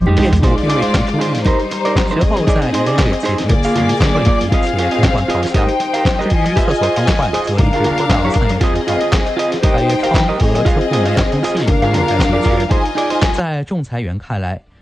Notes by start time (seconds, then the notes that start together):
Already playing: F3 G#3 C4 D#4 G4
0.06 F2 G#3 D#4 G4, high conga
0.17 G#3 D#4 G4, floor tom, open hi-hat
0.32 E2, muted clean electric guitar stroke, closed hi-hat, floor tom
0.42 G#3 D#4 F4 G#4 C5 D5, kick, closed hi-hat, muted conga
0.57 muted clean electric guitar stroke, closed hi-hat
0.67 D#4 G#4 D5, closed hi-hat
0.82 D#4 G#4 C5, closed hi-hat
0.94 kick, snare, clap, closed hi-hat, high conga
1.08 muted clean electric guitar stroke, closed hi-hat
1.19 D#4 G#4 C5, closed hi-hat
1.34 muted clean electric guitar stroke, snare, closed hi-hat
1.45 G3 D#4 A#4 C5, kick, closed hi-hat, muted conga
1.60 muted clean electric guitar stroke, closed hi-hat
1.71 muted clean electric guitar stroke, closed hi-hat, muted conga
1.85 D#4 A#4 D5, closed hi-hat
1.95 kick, snare, clap, closed hi-hat, high conga
2.10 D#4 A#4 C5, high conga
2.21 C4 G#4 D#5, muted clean electric guitar stroke, kick, closed hi-hat
2.36 muted clean electric guitar stroke, closed hi-hat, high conga
2.47 D#4 G#4 D5, kick, closed hi-hat, muted conga
2.62 muted clean electric guitar stroke, closed hi-hat
2.73 D#4 G#4 C5, closed hi-hat
2.86 D#4 G#4 D5, closed hi-hat
2.99 kick, snare, clap, closed hi-hat, high conga
3.12 muted clean electric guitar stroke, closed hi-hat
3.23 D#4 G#4 C5, closed hi-hat
3.38 muted clean electric guitar stroke, snare, closed hi-hat
3.49 A#3 G#4 D5, muted clean electric guitar stroke, kick, closed hi-hat, muted conga, low conga
3.64 F4 G#4 F5, closed hi-hat
3.76 F4 G#4 F5, closed hi-hat, muted conga, low conga
3.89 muted clean electric guitar stroke, closed hi-hat
4.00 muted clean electric guitar stroke, kick, snare, clap, closed hi-hat, high conga
4.15 F4 G#4 D5, high conga
4.25 F4 G#4 D5, kick, closed hi-hat
4.40 muted clean electric guitar stroke, closed hi-hat, high conga
4.52 C4 F4 G#4 D#5 F5, kick, closed hi-hat, muted conga
4.66 muted clean electric guitar stroke, closed hi-hat
4.77 F4 G#4 F5, closed hi-hat
4.91 F4 G#4 D#5, closed hi-hat
5.03 kick, snare, clap, closed hi-hat, high conga
5.17 muted clean electric guitar stroke, closed hi-hat
5.28 F4 G#4 D#5, closed hi-hat
5.43 muted clean electric guitar stroke, snare, closed hi-hat
5.54 D#4 G4 A#4 C5 D#5 G5, kick, closed hi-hat, muted conga
5.69 muted clean electric guitar stroke, closed hi-hat
5.80 muted clean electric guitar stroke, closed hi-hat, muted conga
5.94 G4 A#4 F5, closed hi-hat
6.05 muted clean electric guitar stroke, kick, snare, clap, closed hi-hat, high conga
6.19 G4 A#4 D#5, high conga
6.30 F4 D#5 G#5, muted clean electric guitar stroke, kick, closed hi-hat
6.44 muted clean electric guitar stroke, closed hi-hat, high conga
6.56 G#4 C5 F5, kick, closed hi-hat, muted conga
6.71 muted clean electric guitar stroke, closed hi-hat
6.82 G#4 C5 D#5, closed hi-hat
6.96 G#4 C5 F5, closed hi-hat
7.08 kick, snare, clap, closed hi-hat, high conga
7.22 muted clean electric guitar stroke, closed hi-hat
7.33 G#4 C5 D#5, closed hi-hat
7.47 muted clean electric guitar stroke, closed hi-hat
7.58 D4 A#4 F5, muted clean electric guitar stroke, kick, closed hi-hat, muted conga, low conga
7.73 F4 G#4 F5, closed hi-hat
7.84 F4 G#4 F5, closed hi-hat, muted conga, low conga
7.98 muted clean electric guitar stroke, closed hi-hat
8.10 muted clean electric guitar stroke, kick, snare, clap, closed hi-hat, high conga
8.25 F4 G#4 D5, high conga
8.34 muted clean electric guitar stroke, kick, closed hi-hat
8.49 muted clean electric guitar stroke, closed hi-hat, high conga
8.61 C4 F4 G#4 D#5, kick, closed hi-hat, muted conga
8.75 muted clean electric guitar stroke, closed hi-hat
8.87 F4 G#4 F5, closed hi-hat
9.01 F4 G#4 D#5, closed hi-hat
9.12 kick, snare, clap, closed hi-hat, high conga
9.26 muted clean electric guitar stroke, closed hi-hat
9.37 F4 G#4 D#5, closed hi-hat
9.52 muted clean electric guitar stroke, snare, closed hi-hat
9.63 D#4 G4 A#4 C5 D#5 G5, kick, closed hi-hat, muted conga
9.78 muted clean electric guitar stroke, closed hi-hat
9.88 muted clean electric guitar stroke, closed hi-hat, muted conga
10.03 G4 A#4 F5, closed hi-hat
10.14 muted clean electric guitar stroke, kick, snare, clap, closed hi-hat, high conga
10.28 G4 A#4 D#5, high conga
10.40 C4 G#4 D#5, muted clean electric guitar stroke, kick, open hi-hat
10.55 muted clean electric guitar stroke, closed hi-hat, high conga
10.65 F4 G#4 F5, kick, closed hi-hat, muted conga
10.80 muted clean electric guitar stroke, closed hi-hat
10.91 F4 G#4 D#5, closed hi-hat
11.06 F4 G#4 F5, closed hi-hat
11.17 kick, snare, clap, closed hi-hat, high conga
11.32 muted clean electric guitar stroke, closed hi-hat
11.43 F4 G#4 D#5, closed hi-hat
11.57 muted clean electric guitar stroke, snare, closed hi-hat
11.67 D4 A#4 F5, muted clean electric guitar stroke, kick, closed hi-hat, muted conga, low conga
11.82 F4 G#4 F5, closed hi-hat
11.93 F4 G#4 F5, closed hi-hat, muted conga, low conga
12.08 muted clean electric guitar stroke, closed hi-hat
12.19 muted clean electric guitar stroke, kick, snare, clap, closed hi-hat, high conga
12.33 F4 G#4 D5, high conga
12.44 F4 G#4 D5, kick, open hi-hat
12.58 muted clean electric guitar stroke, closed hi-hat, high conga
12.69 D#4 F4 G#4 C5 D#5 G#5, kick, closed hi-hat, muted conga
12.84 muted clean electric guitar stroke, closed hi-hat
12.95 D#4 G#4 D5, closed hi-hat
13.10 D#4 G#4 C5, closed hi-hat
13.22 kick, snare, clap, closed hi-hat, high conga
13.36 muted clean electric guitar stroke, closed hi-hat